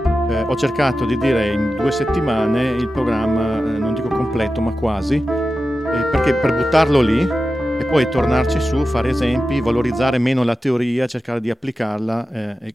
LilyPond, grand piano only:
\new Staff \with { instrumentName = "Grand piano" } { \time 7/8 \key d \minor \tempo 4 = 103 f'8 e''4 d'8 e'8 d'8 f'8 | g'8 e'4 d'8 e'8 d'8 e'8 | g'8 e'4 d'8 e'8 d'8 e'8 | g'8 e'4 d'8 e'8 d'8 e'8 |
f'8 e'4 d'8 e'8 d'8 f'8 | }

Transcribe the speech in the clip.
eh, ho cercato di dire in due settimane il programma, eh, non dico completo, ma quasi, eh, perché per buttarlo lì e poi tornarci su, fare esempi, valorizzare meno la teoria, cercare di applicarla eh, e,